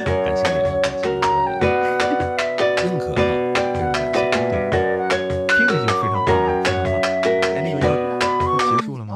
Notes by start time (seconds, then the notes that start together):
0.05 F#2 F#4 A#4 C#5, cajon bass
0.45 C#5, cajon slap, clap
0.65 cajon bass
0.84 clap
1.03 F#4 A#4, cajon slap, clap
1.21 A#5, cajon slap, clap
1.47 G5
1.59 B2 F#4 B4 D5 F#5, cajon bass
1.81 cajon slap
2.00 D5, cajon slap, clap
2.20 cajon bass
2.38 E5, cajon slap, clap
2.59 F#4 B4 D5, clap
2.63 D5
2.78 cajon slap, clap
3.16 B2 F#4 B4 D5, cajon bass
3.36 cajon slap
3.55 D5 G5, cajon slap, clap
3.75 cajon bass
3.82 F#5
3.94 E5, clap
4.14 F#4 B4 D5, clap
4.32 A#2, cajon slap, clap
4.53 G2
4.72 F#2 F#4 A#4 D5, cajon bass
4.91 cajon slap
4.98 F#5
5.10 C#5, cajon slap, clap
5.30 cajon bass
5.49 F#6, clap
5.69 F#4 A#4 E6, clap
5.88 D6, cajon slap, clap
6.02 C#6
6.14 B5
6.27 F#2 F#4 A#4 A#5, cajon bass
6.48 G5
6.65 C#5 F#5, cajon slap, clap
6.85 E5, cajon bass
7.04 cajon slap, clap
7.23 F#4 A#4, clap
7.43 cajon slap, clap
7.81 B2 F#4 B4 D5, cajon bass
8.21 D5 B5, cajon slap, clap
8.40 cajon bass
8.46 C#6
8.59 D6, clap